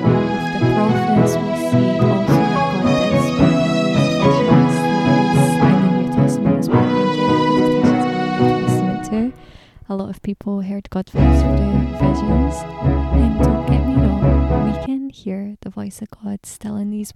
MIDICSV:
0, 0, Header, 1, 10, 480
1, 0, Start_track
1, 0, Key_signature, 4, "minor"
1, 0, Tempo, 555556
1, 54, Time_signature, 4, 2, 24, 8
1, 12841, End_track
2, 0, Start_track
2, 0, Title_t, "Grand piano"
2, 0, Program_c, 0, 0
2, 0, Control_c, 0, 64, 127
2, 69, Control_c, 0, 64, 0
2, 195, Control_c, 0, 64, 127
2, 1722, Note_on_c, 0, 87, 38
2, 1991, Control_c, 0, 64, 0
2, 2159, Control_c, 0, 64, 127
2, 2208, Note_on_c, 0, 73, 38
2, 2209, Note_on_c, 0, 85, 53
2, 3133, Note_off_c, 0, 87, 0
2, 3616, Note_off_c, 0, 73, 0
2, 3617, Note_off_c, 0, 85, 0
2, 3645, Note_on_c, 0, 83, 62
2, 5055, Note_off_c, 0, 83, 0
2, 5829, Control_c, 0, 64, 0
2, 5962, Control_c, 0, 64, 127
2, 7751, Control_c, 0, 64, 0
2, 7872, Control_c, 0, 64, 127
2, 9671, Control_c, 0, 64, 0
2, 9812, Control_c, 0, 64, 127
2, 10370, Note_on_c, 0, 83, 31
2, 10375, Note_on_c, 0, 71, 24
2, 11777, Note_off_c, 0, 83, 0
2, 11780, Note_off_c, 0, 71, 0
2, 12841, End_track
3, 0, Start_track
3, 0, Title_t, "Violin section"
3, 0, Program_c, 1, 48
3, 42, Note_on_c, 1, 80, 88
3, 768, Note_off_c, 1, 80, 0
3, 768, Note_on_c, 1, 78, 70
3, 1005, Note_on_c, 1, 76, 76
3, 1006, Note_off_c, 1, 78, 0
3, 1950, Note_off_c, 1, 76, 0
3, 1973, Note_on_c, 1, 80, 93
3, 2444, Note_off_c, 1, 80, 0
3, 2450, Note_on_c, 1, 87, 83
3, 2687, Note_off_c, 1, 87, 0
3, 2694, Note_on_c, 1, 85, 68
3, 2814, Note_off_c, 1, 85, 0
3, 2816, Note_on_c, 1, 87, 77
3, 2935, Note_off_c, 1, 87, 0
3, 2935, Note_on_c, 1, 88, 87
3, 3414, Note_off_c, 1, 88, 0
3, 3419, Note_on_c, 1, 87, 93
3, 3651, Note_off_c, 1, 87, 0
3, 3653, Note_on_c, 1, 85, 83
3, 3773, Note_off_c, 1, 85, 0
3, 3773, Note_on_c, 1, 83, 74
3, 3893, Note_off_c, 1, 83, 0
3, 3894, Note_on_c, 1, 80, 103
3, 5574, Note_off_c, 1, 80, 0
3, 5809, Note_on_c, 1, 83, 95
3, 6737, Note_off_c, 1, 83, 0
3, 6769, Note_on_c, 1, 78, 75
3, 7712, Note_off_c, 1, 78, 0
3, 12841, End_track
4, 0, Start_track
4, 0, Title_t, "Violin section"
4, 0, Program_c, 2, 48
4, 52, Note_on_c, 2, 68, 53
4, 759, Note_off_c, 2, 68, 0
4, 771, Note_on_c, 2, 66, 59
4, 1010, Note_on_c, 2, 64, 67
4, 1013, Note_off_c, 2, 66, 0
4, 1952, Note_off_c, 2, 64, 0
4, 1975, Note_on_c, 2, 68, 68
4, 2454, Note_off_c, 2, 68, 0
4, 2460, Note_on_c, 2, 75, 76
4, 2692, Note_off_c, 2, 75, 0
4, 2696, Note_on_c, 2, 73, 61
4, 2812, Note_off_c, 2, 73, 0
4, 2816, Note_on_c, 2, 75, 63
4, 2933, Note_off_c, 2, 75, 0
4, 2936, Note_on_c, 2, 76, 81
4, 3405, Note_off_c, 2, 76, 0
4, 3420, Note_on_c, 2, 75, 67
4, 3656, Note_on_c, 2, 73, 73
4, 3657, Note_off_c, 2, 75, 0
4, 3775, Note_off_c, 2, 73, 0
4, 3779, Note_on_c, 2, 71, 67
4, 3893, Note_on_c, 2, 68, 69
4, 3896, Note_off_c, 2, 71, 0
4, 5573, Note_off_c, 2, 68, 0
4, 5823, Note_on_c, 2, 71, 76
4, 6744, Note_off_c, 2, 71, 0
4, 6779, Note_on_c, 2, 66, 69
4, 7736, Note_off_c, 2, 66, 0
4, 9651, Note_on_c, 2, 68, 41
4, 9651, Note_on_c, 2, 76, 37
4, 12841, Note_off_c, 2, 68, 0
4, 12841, Note_off_c, 2, 76, 0
4, 12841, End_track
5, 0, Start_track
5, 0, Title_t, "Viola section"
5, 0, Program_c, 3, 48
5, 53, Note_on_c, 3, 52, 55
5, 54, Note_on_c, 3, 56, 61
5, 277, Note_off_c, 3, 52, 0
5, 277, Note_off_c, 3, 56, 0
5, 528, Note_on_c, 3, 64, 47
5, 529, Note_on_c, 3, 59, 44
5, 598, Note_off_c, 3, 59, 0
5, 598, Note_off_c, 3, 64, 0
5, 771, Note_on_c, 3, 56, 41
5, 771, Note_on_c, 3, 59, 37
5, 840, Note_off_c, 3, 56, 0
5, 840, Note_off_c, 3, 59, 0
5, 1008, Note_on_c, 3, 52, 58
5, 1010, Note_on_c, 3, 56, 58
5, 1234, Note_off_c, 3, 52, 0
5, 1235, Note_off_c, 3, 56, 0
5, 1490, Note_on_c, 3, 64, 41
5, 1491, Note_on_c, 3, 59, 42
5, 1559, Note_off_c, 3, 64, 0
5, 1560, Note_off_c, 3, 59, 0
5, 1729, Note_on_c, 3, 56, 56
5, 1730, Note_on_c, 3, 59, 47
5, 1798, Note_off_c, 3, 56, 0
5, 1799, Note_off_c, 3, 59, 0
5, 1970, Note_on_c, 3, 52, 67
5, 1971, Note_on_c, 3, 59, 62
5, 2195, Note_off_c, 3, 52, 0
5, 2196, Note_off_c, 3, 59, 0
5, 2453, Note_on_c, 3, 59, 52
5, 2456, Note_on_c, 3, 64, 45
5, 2522, Note_off_c, 3, 59, 0
5, 2525, Note_off_c, 3, 64, 0
5, 2692, Note_on_c, 3, 61, 51
5, 2694, Note_on_c, 3, 56, 48
5, 2761, Note_off_c, 3, 61, 0
5, 2763, Note_off_c, 3, 56, 0
5, 2934, Note_on_c, 3, 52, 63
5, 2934, Note_on_c, 3, 59, 55
5, 3157, Note_off_c, 3, 52, 0
5, 3157, Note_off_c, 3, 59, 0
5, 3414, Note_on_c, 3, 59, 53
5, 3414, Note_on_c, 3, 64, 55
5, 3483, Note_off_c, 3, 59, 0
5, 3483, Note_off_c, 3, 64, 0
5, 3651, Note_on_c, 3, 56, 57
5, 3653, Note_on_c, 3, 61, 57
5, 3721, Note_off_c, 3, 56, 0
5, 3722, Note_off_c, 3, 61, 0
5, 3890, Note_on_c, 3, 59, 64
5, 3891, Note_on_c, 3, 52, 67
5, 4115, Note_off_c, 3, 59, 0
5, 4116, Note_off_c, 3, 52, 0
5, 4373, Note_on_c, 3, 59, 46
5, 4375, Note_on_c, 3, 64, 58
5, 4443, Note_off_c, 3, 59, 0
5, 4444, Note_off_c, 3, 64, 0
5, 4612, Note_on_c, 3, 56, 54
5, 4614, Note_on_c, 3, 61, 41
5, 4681, Note_off_c, 3, 56, 0
5, 4683, Note_off_c, 3, 61, 0
5, 4851, Note_on_c, 3, 52, 65
5, 4851, Note_on_c, 3, 59, 63
5, 5075, Note_off_c, 3, 52, 0
5, 5076, Note_off_c, 3, 59, 0
5, 5331, Note_on_c, 3, 64, 46
5, 5332, Note_on_c, 3, 59, 52
5, 5400, Note_off_c, 3, 64, 0
5, 5401, Note_off_c, 3, 59, 0
5, 5573, Note_on_c, 3, 61, 51
5, 5574, Note_on_c, 3, 56, 47
5, 5642, Note_off_c, 3, 61, 0
5, 5643, Note_off_c, 3, 56, 0
5, 5810, Note_on_c, 3, 51, 72
5, 5813, Note_on_c, 3, 54, 60
5, 6035, Note_off_c, 3, 51, 0
5, 6037, Note_off_c, 3, 54, 0
5, 6296, Note_on_c, 3, 59, 58
5, 6297, Note_on_c, 3, 63, 57
5, 6365, Note_off_c, 3, 59, 0
5, 6366, Note_off_c, 3, 63, 0
5, 6535, Note_on_c, 3, 54, 44
5, 6535, Note_on_c, 3, 59, 40
5, 6604, Note_off_c, 3, 54, 0
5, 6604, Note_off_c, 3, 59, 0
5, 6776, Note_on_c, 3, 51, 59
5, 6776, Note_on_c, 3, 54, 56
5, 6998, Note_off_c, 3, 51, 0
5, 6998, Note_off_c, 3, 54, 0
5, 7253, Note_on_c, 3, 59, 42
5, 7253, Note_on_c, 3, 63, 50
5, 7322, Note_off_c, 3, 59, 0
5, 7322, Note_off_c, 3, 63, 0
5, 7496, Note_on_c, 3, 59, 41
5, 7497, Note_on_c, 3, 54, 39
5, 7565, Note_off_c, 3, 59, 0
5, 7566, Note_off_c, 3, 54, 0
5, 9650, Note_on_c, 3, 64, 50
5, 9651, Note_on_c, 3, 59, 54
5, 9875, Note_off_c, 3, 59, 0
5, 9875, Note_off_c, 3, 64, 0
5, 9890, Note_on_c, 3, 63, 26
5, 9891, Note_on_c, 3, 59, 23
5, 9959, Note_off_c, 3, 63, 0
5, 9960, Note_off_c, 3, 59, 0
5, 10132, Note_on_c, 3, 59, 27
5, 10134, Note_on_c, 3, 64, 28
5, 10202, Note_off_c, 3, 59, 0
5, 10203, Note_off_c, 3, 64, 0
5, 10376, Note_on_c, 3, 59, 36
5, 10376, Note_on_c, 3, 64, 37
5, 10598, Note_off_c, 3, 59, 0
5, 10598, Note_off_c, 3, 64, 0
5, 10613, Note_on_c, 3, 59, 28
5, 10614, Note_on_c, 3, 63, 26
5, 10682, Note_off_c, 3, 59, 0
5, 10683, Note_off_c, 3, 63, 0
5, 11088, Note_on_c, 3, 59, 40
5, 11091, Note_on_c, 3, 64, 35
5, 11314, Note_off_c, 3, 59, 0
5, 11316, Note_off_c, 3, 64, 0
5, 11328, Note_on_c, 3, 59, 34
5, 11329, Note_on_c, 3, 63, 36
5, 11398, Note_off_c, 3, 59, 0
5, 11398, Note_off_c, 3, 63, 0
5, 11569, Note_on_c, 3, 59, 48
5, 11570, Note_on_c, 3, 64, 51
5, 11794, Note_off_c, 3, 59, 0
5, 11795, Note_off_c, 3, 64, 0
5, 11811, Note_on_c, 3, 59, 30
5, 11812, Note_on_c, 3, 63, 30
5, 11880, Note_off_c, 3, 59, 0
5, 11882, Note_off_c, 3, 63, 0
5, 12052, Note_on_c, 3, 59, 37
5, 12052, Note_on_c, 3, 64, 36
5, 12121, Note_off_c, 3, 59, 0
5, 12121, Note_off_c, 3, 64, 0
5, 12290, Note_on_c, 3, 59, 49
5, 12290, Note_on_c, 3, 64, 46
5, 12515, Note_off_c, 3, 59, 0
5, 12515, Note_off_c, 3, 64, 0
5, 12528, Note_on_c, 3, 59, 37
5, 12529, Note_on_c, 3, 63, 41
5, 12597, Note_off_c, 3, 59, 0
5, 12598, Note_off_c, 3, 63, 0
5, 12841, End_track
6, 0, Start_track
6, 0, Title_t, "French horn section"
6, 0, Program_c, 4, 60
6, 0, Note_on_c, 4, 59, 44
6, 56, Note_on_c, 4, 52, 52
6, 1830, Note_off_c, 4, 52, 0
6, 1830, Note_off_c, 4, 59, 0
6, 1977, Note_on_c, 4, 52, 54
6, 1978, Note_on_c, 4, 59, 61
6, 5781, Note_off_c, 4, 52, 0
6, 5781, Note_off_c, 4, 59, 0
6, 5815, Note_on_c, 4, 51, 62
6, 5817, Note_on_c, 4, 59, 56
6, 7701, Note_off_c, 4, 59, 0
6, 7734, Note_off_c, 4, 51, 0
6, 12841, End_track
7, 0, Start_track
7, 0, Title_t, "Trombone section"
7, 0, Program_c, 5, 61
7, 9649, Note_on_c, 5, 59, 50
7, 9651, Note_on_c, 5, 52, 45
7, 9874, Note_off_c, 5, 59, 0
7, 9875, Note_off_c, 5, 52, 0
7, 10605, Note_on_c, 5, 52, 32
7, 10607, Note_on_c, 5, 59, 35
7, 10776, Note_off_c, 5, 52, 0
7, 10776, Note_off_c, 5, 59, 0
7, 11574, Note_on_c, 5, 59, 43
7, 11576, Note_on_c, 5, 52, 41
7, 11741, Note_off_c, 5, 59, 0
7, 11742, Note_off_c, 5, 52, 0
7, 12529, Note_on_c, 5, 59, 44
7, 12530, Note_on_c, 5, 52, 43
7, 12698, Note_off_c, 5, 52, 0
7, 12698, Note_off_c, 5, 59, 0
7, 12841, End_track
8, 0, Start_track
8, 0, Title_t, "Synth pluck"
8, 0, Program_c, 6, 84
8, 50, Note_on_c, 6, 52, 69
8, 195, Note_off_c, 6, 52, 0
8, 527, Note_on_c, 6, 64, 46
8, 673, Note_off_c, 6, 64, 0
8, 770, Note_on_c, 6, 56, 51
8, 915, Note_off_c, 6, 56, 0
8, 1006, Note_on_c, 6, 52, 73
8, 1152, Note_off_c, 6, 52, 0
8, 1487, Note_on_c, 6, 59, 55
8, 1633, Note_off_c, 6, 59, 0
8, 1728, Note_on_c, 6, 56, 55
8, 1873, Note_off_c, 6, 56, 0
8, 1971, Note_on_c, 6, 49, 65
8, 2116, Note_off_c, 6, 49, 0
8, 2450, Note_on_c, 6, 59, 44
8, 2595, Note_off_c, 6, 59, 0
8, 2688, Note_on_c, 6, 52, 57
8, 2833, Note_off_c, 6, 52, 0
8, 2929, Note_on_c, 6, 49, 87
8, 3074, Note_off_c, 6, 49, 0
8, 3412, Note_on_c, 6, 56, 66
8, 3557, Note_off_c, 6, 56, 0
8, 3655, Note_on_c, 6, 52, 53
8, 3798, Note_off_c, 6, 52, 0
8, 3893, Note_on_c, 6, 49, 69
8, 4037, Note_off_c, 6, 49, 0
8, 4372, Note_on_c, 6, 59, 55
8, 4517, Note_off_c, 6, 59, 0
8, 4609, Note_on_c, 6, 52, 62
8, 4755, Note_off_c, 6, 52, 0
8, 4852, Note_on_c, 6, 49, 77
8, 4996, Note_off_c, 6, 49, 0
8, 5332, Note_on_c, 6, 56, 66
8, 5476, Note_off_c, 6, 56, 0
8, 5571, Note_on_c, 6, 52, 54
8, 5716, Note_off_c, 6, 52, 0
8, 5810, Note_on_c, 6, 59, 82
8, 5955, Note_off_c, 6, 59, 0
8, 6291, Note_on_c, 6, 71, 50
8, 6436, Note_off_c, 6, 71, 0
8, 6531, Note_on_c, 6, 63, 58
8, 6676, Note_off_c, 6, 63, 0
8, 6770, Note_on_c, 6, 59, 78
8, 6915, Note_off_c, 6, 59, 0
8, 7253, Note_on_c, 6, 66, 54
8, 7397, Note_off_c, 6, 66, 0
8, 7491, Note_on_c, 6, 63, 48
8, 7636, Note_off_c, 6, 63, 0
8, 9652, Note_on_c, 6, 49, 62
8, 9797, Note_off_c, 6, 49, 0
8, 9888, Note_on_c, 6, 59, 44
8, 10034, Note_off_c, 6, 59, 0
8, 10131, Note_on_c, 6, 59, 37
8, 10276, Note_off_c, 6, 59, 0
8, 10370, Note_on_c, 6, 49, 65
8, 10515, Note_off_c, 6, 49, 0
8, 10611, Note_on_c, 6, 52, 45
8, 10756, Note_off_c, 6, 52, 0
8, 11093, Note_on_c, 6, 49, 70
8, 11238, Note_off_c, 6, 49, 0
8, 11331, Note_on_c, 6, 52, 43
8, 11476, Note_off_c, 6, 52, 0
8, 11573, Note_on_c, 6, 49, 68
8, 11717, Note_off_c, 6, 49, 0
8, 11813, Note_on_c, 6, 59, 52
8, 11957, Note_off_c, 6, 59, 0
8, 12049, Note_on_c, 6, 59, 40
8, 12194, Note_off_c, 6, 59, 0
8, 12288, Note_on_c, 6, 49, 65
8, 12434, Note_off_c, 6, 49, 0
8, 12530, Note_on_c, 6, 52, 53
8, 12675, Note_off_c, 6, 52, 0
8, 12841, End_track
9, 0, Start_track
9, 0, Title_t, "Cello section"
9, 0, Program_c, 7, 48
9, 51, Note_on_c, 7, 47, 56
9, 120, Note_off_c, 7, 47, 0
9, 532, Note_on_c, 7, 47, 43
9, 602, Note_off_c, 7, 47, 0
9, 769, Note_on_c, 7, 47, 40
9, 838, Note_off_c, 7, 47, 0
9, 1011, Note_on_c, 7, 47, 63
9, 1080, Note_off_c, 7, 47, 0
9, 1490, Note_on_c, 7, 47, 45
9, 1559, Note_off_c, 7, 47, 0
9, 1732, Note_on_c, 7, 47, 52
9, 1801, Note_off_c, 7, 47, 0
9, 1974, Note_on_c, 7, 49, 60
9, 2043, Note_off_c, 7, 49, 0
9, 2457, Note_on_c, 7, 49, 46
9, 2526, Note_off_c, 7, 49, 0
9, 2696, Note_on_c, 7, 49, 49
9, 2765, Note_off_c, 7, 49, 0
9, 2937, Note_on_c, 7, 49, 70
9, 3006, Note_off_c, 7, 49, 0
9, 3415, Note_on_c, 7, 49, 47
9, 3484, Note_off_c, 7, 49, 0
9, 3655, Note_on_c, 7, 49, 59
9, 3724, Note_off_c, 7, 49, 0
9, 3897, Note_on_c, 7, 49, 71
9, 3967, Note_off_c, 7, 49, 0
9, 4374, Note_on_c, 7, 49, 48
9, 4443, Note_off_c, 7, 49, 0
9, 4617, Note_on_c, 7, 49, 53
9, 4686, Note_off_c, 7, 49, 0
9, 4855, Note_on_c, 7, 49, 63
9, 4924, Note_off_c, 7, 49, 0
9, 5337, Note_on_c, 7, 49, 52
9, 5406, Note_off_c, 7, 49, 0
9, 5574, Note_on_c, 7, 49, 57
9, 5643, Note_off_c, 7, 49, 0
9, 5812, Note_on_c, 7, 47, 69
9, 5881, Note_off_c, 7, 47, 0
9, 6293, Note_on_c, 7, 47, 47
9, 6362, Note_off_c, 7, 47, 0
9, 6538, Note_on_c, 7, 47, 40
9, 6607, Note_off_c, 7, 47, 0
9, 6776, Note_on_c, 7, 47, 65
9, 6845, Note_off_c, 7, 47, 0
9, 7256, Note_on_c, 7, 47, 40
9, 7325, Note_off_c, 7, 47, 0
9, 7493, Note_on_c, 7, 47, 44
9, 7562, Note_off_c, 7, 47, 0
9, 9652, Note_on_c, 7, 49, 46
9, 9876, Note_off_c, 7, 49, 0
9, 9892, Note_on_c, 7, 49, 27
9, 9961, Note_off_c, 7, 49, 0
9, 10135, Note_on_c, 7, 49, 27
9, 10204, Note_off_c, 7, 49, 0
9, 10373, Note_on_c, 7, 49, 39
9, 10442, Note_off_c, 7, 49, 0
9, 10612, Note_on_c, 7, 49, 31
9, 10681, Note_off_c, 7, 49, 0
9, 11094, Note_on_c, 7, 49, 39
9, 11163, Note_off_c, 7, 49, 0
9, 11335, Note_on_c, 7, 49, 34
9, 11404, Note_off_c, 7, 49, 0
9, 11576, Note_on_c, 7, 49, 45
9, 11645, Note_off_c, 7, 49, 0
9, 11816, Note_on_c, 7, 49, 32
9, 11885, Note_off_c, 7, 49, 0
9, 12056, Note_on_c, 7, 49, 35
9, 12125, Note_off_c, 7, 49, 0
9, 12294, Note_on_c, 7, 49, 51
9, 12363, Note_off_c, 7, 49, 0
9, 12536, Note_on_c, 7, 49, 38
9, 12605, Note_off_c, 7, 49, 0
9, 12841, End_track
10, 0, Start_track
10, 0, Title_t, "Double bass section"
10, 0, Program_c, 8, 48
10, 9651, Note_on_c, 8, 37, 53
10, 9876, Note_off_c, 8, 37, 0
10, 9892, Note_on_c, 8, 37, 28
10, 9961, Note_off_c, 8, 37, 0
10, 10136, Note_on_c, 8, 37, 29
10, 10205, Note_off_c, 8, 37, 0
10, 10372, Note_on_c, 8, 37, 37
10, 10441, Note_off_c, 8, 37, 0
10, 10612, Note_on_c, 8, 37, 28
10, 10681, Note_off_c, 8, 37, 0
10, 11089, Note_on_c, 8, 37, 46
10, 11158, Note_off_c, 8, 37, 0
10, 11333, Note_on_c, 8, 37, 33
10, 11402, Note_off_c, 8, 37, 0
10, 11570, Note_on_c, 8, 37, 43
10, 11639, Note_off_c, 8, 37, 0
10, 11816, Note_on_c, 8, 37, 32
10, 11885, Note_off_c, 8, 37, 0
10, 12053, Note_on_c, 8, 37, 41
10, 12123, Note_off_c, 8, 37, 0
10, 12292, Note_on_c, 8, 37, 53
10, 12361, Note_off_c, 8, 37, 0
10, 12533, Note_on_c, 8, 37, 38
10, 12602, Note_off_c, 8, 37, 0
10, 12841, End_track
0, 0, End_of_file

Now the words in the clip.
with the prophets. We see also that God did speak and use visions. That is in the New Testament as well. Angelic visitations in the New Testament too. A lot of people heard God's voice through visions. And don't get me wrong, we can hear the voice of God still in these